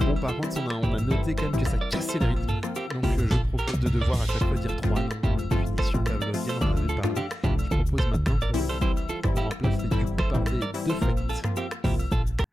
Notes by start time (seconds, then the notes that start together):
Already playing: C2
0.00 E3 G3 C4 E4 G4 C5, kick, shaker
0.16 high agogo
0.28 F4 A4, shaker
0.43 E3 G3 C4 E4, finger snap, cross-stick, shaker
0.55 E4 G4, high agogo, shaker
0.70 finger snap, cross-stick
0.83 G1 E3 G3 C4 E4 G4, kick, shaker
0.98 mid tom, high agogo, shaker
1.10 G1 E3 G3 C4 E4 A4, kick, shaker
1.38 A4 C5, finger snap, cross-stick, high agogo, shaker
1.53 A1 E3 G3 C4 E4, shaker
1.65 finger snap, kick, cross-stick, high agogo, low woodblock, shaker
1.81 A#4 D5
1.93 E3 G3 C4 E4, finger snap, cross-stick, shaker
2.08 A4 C5, high agogo, shaker
2.21 A#1 F3 A#3 C4 F4 A#4, kick, shaker
2.36 high agogo
2.48 F4 A4, mid tom, shaker
2.63 F3 A#3 C4 F4, finger snap, cross-stick, shaker
2.75 C4 G4, high agogo, low woodblock, shaker
2.90 finger snap, cross-stick
3.03 C2 F3 A#3 C4 E4 F4 G4, kick, open hi-hat, shaker
3.18 mid tom, high agogo, shaker
3.31 A#1 F4 A4, kick, snare, reverse cymbal, shaker
3.58 G4 A#4, high agogo, shaker
3.68 snare
3.74 C2, shaker
3.86 C2, mid tom, high agogo, shaker
4.01 A#4 D5, floor tom
4.14 A1, open hi-hat, shaker
4.29 A4 C5, high agogo, shaker
4.41 F1 F3 A3 C4 F4 A4 C5, kick, shaker
4.56 high agogo, shaker
4.69 F4 A4, shaker
4.83 F3 A3 C4 F4, finger snap, kick, cross-stick, mid tom, shaker
4.96 C4 G4, high agogo, low woodblock, shaker
5.11 finger snap, cross-stick, shaker
5.23 F1 F3 A3 C4 E4 F4 G4, kick, mid tom, shaker
5.39 high agogo, shaker
5.51 G1 F3 A3 C4 F4 A4, kick, shaker
5.66 shaker
5.78 A4 C5, finger snap, kick, cross-stick, high agogo
5.94 A1 F3 A3 C4 F4, shaker
6.06 finger snap, cross-stick, high agogo, shaker
6.21 A#4 D5, shaker
6.33 F3 A3 C4 F4, open hi-hat, shaker
6.49 A4 C5, high agogo, shaker
6.61 D2 F3 A3 D4 F4 A4 D5, kick, shaker
6.77 high agogo, shaker
6.89 F4 A4, shaker
7.03 F3 A3 D4 F4, finger snap, cross-stick, mid tom, shaker
7.16 D4 G4, high agogo, low woodblock, shaker
7.31 finger snap, cross-stick, shaker
7.43 C2 F3 A3 D4 E4 F4 G4, kick, mid tom, shaker
7.59 high agogo, shaker
7.71 D2 F4 A4, kick, shaker
7.86 shaker
7.98 A4 C5, finger snap, kick, cross-stick, high agogo
8.14 D2, shaker
8.26 A1, finger snap, kick, cross-stick, high agogo, shaker
8.41 A#4 D5, shaker
8.54 C2 E3 G3 C4 E4, open hi-hat, shaker
8.69 A4 C5, high agogo, shaker
8.81 E3 G3 C4 E4 G4 C5, kick, shaker
8.97 high agogo, shaker
9.09 F4 A4, shaker
9.23 E3 G3 C4 E4, finger snap, kick, cross-stick, mid tom, shaker
9.36 E4 G4, high agogo, low woodblock, shaker
9.51 finger snap, cross-stick, shaker
9.64 G1 E3 G3 C4 E4 G4, kick, mid tom, shaker
9.79 high agogo, shaker
9.91 G1 E3 G3 C4 E4 A4, kick, shaker
10.07 shaker
10.18 A4 C5, finger snap, kick, cross-stick, high agogo
10.34 A1 E3 G3 C4 E4, shaker
10.46 finger snap, cross-stick, high agogo, shaker
10.61 A#4 D5, shaker
10.74 E3 G3 C4 E4, open hi-hat, shaker
10.89 A4 C5, high agogo, shaker
11.01 A#1 F3 A#3 C4 F4 A#4, kick, shaker
11.17 high agogo, shaker
11.29 F4 A4, shaker
11.44 F3 A#3 C4 F4, finger snap, cross-stick, mid tom, shaker
11.56 C4 G4, high agogo, low woodblock, shaker
11.71 finger snap, cross-stick, shaker
11.84 C2 F3 A#3 C4 E4 F4 G4, kick, mid tom, open hi-hat, shaker
11.99 high agogo, shaker
12.12 A#1 F4 A4, kick, shaker
12.27 shaker
12.39 G4 A#4, finger snap, kick, cross-stick, high agogo, shaker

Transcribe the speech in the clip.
bon, par contre, on a, on a noté quand même que ça cassait le rythme. Donc, euh, je propose de devoir à chaque fois dire trois noms, une punition pavlovienne, on en avait parlé. Je propose maintenant qu'on qu'on remplace les du coup par des de fait.